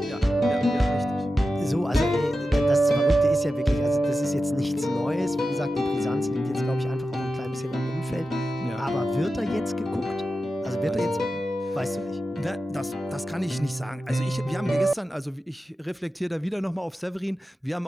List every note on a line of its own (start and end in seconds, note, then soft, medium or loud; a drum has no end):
0.00 0.20 G2 medium
0.00 0.22 E4 loud
0.21 0.79 G2 medium
0.21 0.41 D4 medium
0.21 kick medium
0.42 0.61 B3 medium
0.61 1.93 D3 medium
0.61 1.19 B3 loud
0.80 1.36 G2 medium
0.80 kick medium
1.37 1.92 G2 medium
1.37 1.92 G4 medium
1.37 kick medium
1.94 2.51 D3 medium
1.94 2.14 F4 loud
1.94 kick medium
2.14 2.33 A#4 medium
2.33 2.52 C5 medium
2.52 3.08 D3 medium
2.52 2.89 D5 medium
2.52 kick medium
2.89 4.02 C5 medium
2.89 3.22 D5 loud
3.09 3.65 D3 medium
3.09 kick medium
3.48 3.67 D5 medium
3.66 6.56 D3 medium
3.66 4.23 D5 medium
3.66 kick medium
4.04 4.22 C5 medium
4.23 4.81 G2 medium
4.77 4.82 A4 medium
4.82 5.39 G2 medium
4.82 5.38 A#4 medium
5.20 6.54 F4 soft
5.38 6.54 G2 medium
5.38 5.76 B4 medium
5.76 6.53 G4 medium
5.97 6.35 A2 medium
6.35 6.57 B2 medium
6.55 7.12 C3 medium
6.55 7.12 G4 medium
7.13 7.72 C3 medium
7.13 7.72 G4 medium
7.52 8.10 C4 soft
7.73 8.29 C3 medium
7.73 8.30 E4 medium
8.11 8.87 C4 soft
8.30 8.86 C3 medium
8.30 8.89 E4 medium
8.87 9.46 G2 medium
8.87 9.23 F4 medium
9.25 9.39 E4 medium
9.39 10.41 F4 medium
9.46 10.05 G2 medium
9.46 11.18 B3 soft
9.86 10.02 G4 soft
10.02 10.63 G2 medium
10.02 10.98 G4 medium
10.43 10.63 D4 soft
10.65 11.19 G2 medium
10.65 11.19 D4 soft
10.98 11.19 A#4 medium
11.20 11.78 G2 medium
11.20 12.92 B4 medium
11.79 12.34 G2 medium
11.79 12.73 F4 soft
12.35 12.91 G2 medium
12.74 13.50 F4 soft
12.92 13.48 G2 medium
12.92 14.12 G4 soft
13.50 14.08 C3 medium
14.09 14.65 C3 medium
14.13 14.68 C5 medium
14.46 14.93 G4 soft
14.65 14.93 C3 medium
14.65 14.93 D5 medium